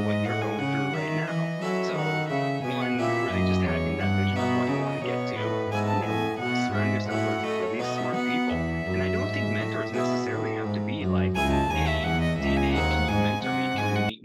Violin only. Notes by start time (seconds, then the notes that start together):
Already playing: D#5
0.25 F#5
0.41 G#5
0.59 F#5
0.93 E5
1.27 D#5
1.62 E5
1.96 F#5
2.29 E5
2.64 G#5
2.81 F#5
2.98 E5
3.32 D#5
3.66 C#5
4.00 F#5
4.36 E5
4.86 D#5
5.02 C#5
5.36 B4
5.71 G#5
5.88 A5
6.05 G#5
6.39 F#5
6.74 E5
7.09 F#5
7.44 D#5
7.62 C#5
7.80 D#5
7.97 E5
8.14 F#5
8.50 E5
11.35 G#5
11.53 A5
11.70 G#5
11.88 E5
12.04 F#5
12.22 D#5
12.39 E5
12.57 G#5
12.74 F#5
13.08 G#5
13.43 F#5
13.78 G#5
13.96 F#5